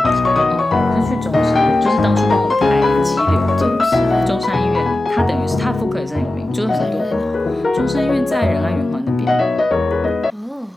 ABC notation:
X:1
M:4/4
L:1/8
Q:"Swing" 1/4=187
K:B
V:1 name="Grand piano"
[dd'] [cc'] [dd'] [cc'] [Bfb]3 z | [Dd] [=Gd=g]2 [=c^g=c']2 [^Gg] [Aa] [^B^b] | [Gg] [Bgb]2 [ec'e']2 [cc'] [dd'] [ee'] | [Ee] [Fdf]2 [Bb] [Gg] [Bb] [Gg] [Gg] |
[Afa]6- [Afa] z | z [df] [ce] [Bd] [Ac] [GB] [EG] [FA] | [GB] [Bd] [Gc] [Bd] [ce]3 z | z [df] [ce] [Bd] [Ac] [GB] [Bd] [ce] |]
V:2 name="Grand piano" clef=bass
[B,,,B,,]2 [D,B,F]2 [F,,,F,,]2 [=D,,,=D,,]2 | [D,,,D,,]2 [D,A,C]2 [G,,,G,,]2 [F,G,D]2 | [C,,C,]2 [^E,G,C]2 [F,,,F,,]2 [G,A,C]2 | [B,,,B,,]2 [F,B,D]2 [E,,,E,,]2 [E,B,]2 |
[F,,,F,,]2 [C,,,C,,]2 [C,F,F]2 [F,,,F,,]2 | [B,,D]2 [D,F,F]2 D,,2 [D,F,F]2 | [C,,^E,]2 [E,G,C]2 [F,,A,]2 [F,A,C]2 | [B,,D]2 [F,B,D]2 [E,,G,]2 [G,B,D]2 |]